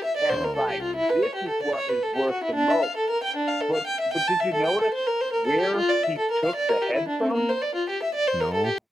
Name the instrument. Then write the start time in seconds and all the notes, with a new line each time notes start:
violin
0.04 E5
0.17 D5
0.29 C5
0.44 A#4
0.56 A4
0.69 G4
0.82 F4
0.95 E4
1.09 B4
1.22 C#5
1.35 G4
1.48 A4
1.63 D5
1.75 C#5
1.89 B4
2.03 A4
2.15 G4
2.31 F#4
2.44 E4
2.54 D4
2.70 E5
2.83 F5
2.96 A4
3.10 A#4
3.23 G5
3.36 D4
3.48 F5
3.61 A4
3.74 F5
3.87 G5
4.00 E5
4.13 G5
4.27 A5
4.40 E5
4.54 A4
4.66 G5
4.81 A4
4.94 C5
5.07 A#4
5.21 C5
5.33 A#4
5.47 A4
5.60 G4
5.76 F4
5.89 D5
6.04 E5
6.18 A4
6.31 A#4
6.45 F5
6.55 D5
6.69 A#4
6.81 G4
6.94 E4
7.08 D4
7.22 C4
7.33 A#3
7.49 C5
7.62 D5
7.75 F4
7.89 G4
8.03 E5
8.14 D5
8.27 C5
8.40 A#4
8.53 A4
8.66 G4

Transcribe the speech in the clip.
and Oh like gosh. this is what is worth the most. But but did you notice where he took the head from? No.